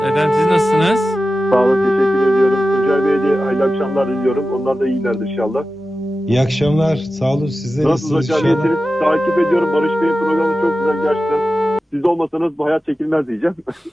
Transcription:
0.00 7.22 G3 soft
0.00 1.10 A4 loud
1.10 1.18 A4 medium
1.17 4.79 G4 medium
7.23 11.79 G3 soft
8.33 8.45 C5 soft
8.43 8.87 A#4 medium
8.86 9.55 C5 medium
9.54 11.07 A#4 medium
11.07 11.14 A#4 soft
11.13 11.79 A4 medium

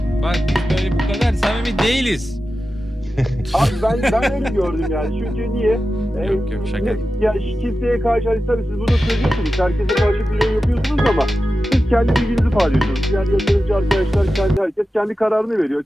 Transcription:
0.00 0.11 G#1 loud
0.00 1.83 A#3 medium
0.00 1.83 C#4 medium
0.00 1.83 F4 medium
0.00 1.84 D#5 medium
0.12 1.12 G#1 loud
0.34 closed hi-hat medium
0.48 closed hi-hat soft
0.48 low bongo soft
0.56 cross-stick loud
0.70 closed hi-hat soft
0.70 low bongo medium
0.77 closed hi-hat medium
0.91 low bongo soft
0.99 cross-stick medium
1.14 closed hi-hat soft
1.21 1.67 G#1 medium
1.21 kick loud
1.21 closed hi-hat medium
1.43 cross-stick loud
1.43 clap loud
1.65 1.86 D#1 medium
1.65 closed hi-hat medium
1.79 clap medium
1.79 low bongo medium
1.86 8.86 G#1 medium
1.86 8.83 G#3 medium
1.86 8.83 D#4 medium
1.86 8.84 F#4 medium
1.86 8.84 B4 medium
8.87 9.88 G#1 loud
8.87 14.57 G#3 medium
8.87 14.57 D#4 medium
8.87 14.57 F#4 medium
8.87 14.57 B4 medium
8.87 kick loud
8.87 crash loud
9.02 low bongo soft
9.10 closed hi-hat medium
9.24 low bongo medium
9.32 cross-stick loud
9.46 closed hi-hat soft
9.53 closed hi-hat medium
9.89 9.96 B4 medium
9.89 closed hi-hat soft
9.95 10.62 G#1 loud
9.95 10.20 G#4 medium
9.95 kick loud
9.95 closed hi-hat medium
10.41 cross-stick loud
10.41 closed hi-hat medium
10.63 11.63 G#1 loud
10.63 kick loud
10.77 low bongo soft
10.84 closed hi-hat medium
10.98 11.42 G#4 medium
10.98 low bongo medium
11.06 cross-stick loud
11.21 closed hi-hat soft
11.28 closed hi-hat medium
11.64 closed hi-hat soft
11.72 12.18 B1 medium
11.72 kick loud
11.72 closed hi-hat medium
12.08 low bongo medium
12.16 12.37 D#1 medium
12.16 cross-stick loud
12.16 closed hi-hat medium
12.16 low bongo soft
12.38 13.38 G#1 medium
12.38 kick loud
12.52 low bongo soft
12.60 closed hi-hat medium
12.74 low bongo medium
12.81 cross-stick loud
12.96 closed hi-hat soft
13.03 closed hi-hat medium
13.39 closed hi-hat soft
13.47 14.12 G#1 loud
13.47 kick loud
13.47 closed hi-hat medium
13.91 cross-stick loud
13.91 closed hi-hat medium
14.13 14.57 G#1 loud
14.13 kick loud
14.27 low bongo soft
14.35 closed hi-hat medium
14.50 low bongo medium

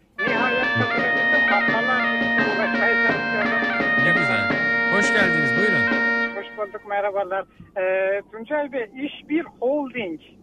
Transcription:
0.19 6.25 A#2 medium
0.19 6.25 A#3 medium
0.19 0.27 D5 medium
0.27 0.63 C5 medium
0.27 concert bass drum medium
0.27 snare medium
0.62 0.91 D5 medium
0.62 snare medium
0.80 snare medium
0.91 0.99 F5 medium
0.97 1.48 D#5 loud
0.97 concert bass drum soft
0.97 snare medium
1.15 snare medium
1.33 snare medium
1.48 1.61 F5 loud
1.48 1.52 G5 loud
1.48 snare medium
1.61 1.68 D#5 medium
1.68 2.00 D5 loud
1.68 concert bass drum medium
1.68 snare medium
2.00 2.04 F5 loud
2.00 snare soft
2.04 2.38 D#5 loud
2.21 snare medium
2.38 2.63 C5 medium
2.38 concert bass drum soft
2.38 snare medium
2.56 snare soft
2.63 2.67 D5 medium
2.67 2.75 C5 medium
2.74 3.10 A#4 medium
2.74 snare medium
3.09 3.42 C5 medium
3.09 concert bass drum medium
3.09 snare loud
3.42 3.46 F5 medium
3.42 snare medium
3.46 3.52 D5 medium
3.52 3.59 D#5 medium
3.59 3.70 D5 medium
3.59 snare medium
3.70 3.81 F5 medium
3.70 3.74 G5 medium
3.80 4.17 D#5 medium
3.80 concert bass drum medium
3.80 snare medium
3.97 snare medium
4.15 4.51 F5 loud
4.15 snare medium
4.50 5.88 A#4 medium
4.50 concert bass drum medium
4.50 snare loud
4.86 snare soft
5.03 snare medium
5.21 concert bass drum soft
5.21 snare medium
5.39 snare soft
5.57 snare medium
5.88 5.92 C5 medium
5.88 snare loud
5.92 6.25 A#4 medium

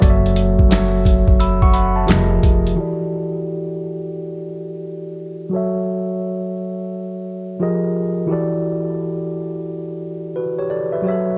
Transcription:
0.00 2.05 F#1 loud
0.00 0.62 F#3 medium
0.00 0.62 F#4 medium
0.00 0.62 A4 medium
0.00 0.63 C#5 medium
0.00 0.11 D5 medium
0.00 kick loud
0.00 closed hi-hat medium
0.10 0.67 E5 medium
0.26 closed hi-hat soft
0.36 closed hi-hat medium
0.59 kick medium
0.69 1.60 F#3 medium
0.69 1.61 F#4 medium
0.69 1.61 A4 medium
0.69 1.61 C#5 medium
0.69 1.40 E5 medium
0.69 snare loud
0.69 closed hi-hat medium
0.73 finger snap medium
1.05 kick medium
1.05 closed hi-hat medium
1.28 kick medium
1.40 1.62 B5 medium
1.40 1.61 E6 medium
1.40 closed hi-hat medium
1.62 1.73 F#5 medium
1.62 1.74 C#6 medium
1.62 kick medium
1.74 1.96 F#5 medium
1.74 1.95 B5 medium
1.74 closed hi-hat medium
1.96 2.30 E5 soft
1.96 2.29 A5 medium
2.06 2.39 F1 loud
2.06 2.68 F3 medium
2.06 2.68 F4 medium
2.06 2.69 G4 medium
2.06 2.69 G#4 medium
2.06 2.69 A#4 medium
2.06 2.70 D#5 medium
2.06 closed hi-hat medium
2.11 finger snap medium
2.11 snare loud
2.43 2.73 F1 medium
2.43 kick medium
2.43 closed hi-hat medium
2.67 closed hi-hat soft
2.74 5.48 E3 medium
2.74 5.49 E4 medium
2.74 5.49 F#4 medium
2.78 5.50 G4 medium
2.78 5.50 A4 medium
2.78 5.51 D5 medium
5.49 7.55 F#3 medium
5.49 7.55 F#4 medium
5.49 7.56 A4 medium
5.55 7.57 C#5 medium
5.55 7.58 E5 medium
7.60 8.29 F3 medium
7.60 8.29 F4 medium
7.60 8.29 G4 medium
7.60 8.30 G#4 medium
7.60 8.30 A#4 medium
7.60 8.31 D#5 medium
8.26 11.00 E3 medium
8.26 11.00 E4 medium
8.26 10.32 F#4 medium
8.26 10.33 G4 medium
8.31 10.33 A4 medium
8.31 10.34 D5 medium
10.36 10.58 F#4 soft
10.36 10.58 B4 medium
10.59 10.70 G4 medium
10.59 10.70 C#5 medium
10.70 10.92 A4 medium
10.70 10.92 D5 medium
10.92 11.26 B4 soft
10.92 11.07 E5 medium
11.02 11.37 F#3 medium
11.02 11.37 F#4 medium
11.02 11.14 G4 medium
11.07 11.37 C#5 medium
11.07 11.37 E5 medium
11.12 11.37 A4 medium

